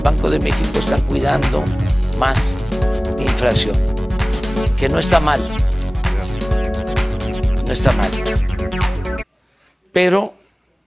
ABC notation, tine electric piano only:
X:1
M:4/4
L:1/16
Q:"Swing 16ths" 1/4=130
K:F#dor
V:1 name="Tine electric piano"
[A,Fc]6- [A,Fc] [A,Fc] z3 [A,Fc] z [A,Fd] z2 | z6 z [A,Fc] [A,Fc]8- | [A,Fc]6- [A,Fc] [A,Fc] z2 [A,Fc] z3 [A,Fc] z | z6 z [A,Fc] [A,Fc]8- |
[A,Fc]6- [A,Fc] [A,Fc] z2 [A,Fc] z3 [A,Fc] z |]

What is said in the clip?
Banco de México están cuidando más inflación, que no está mal, no está mal, pero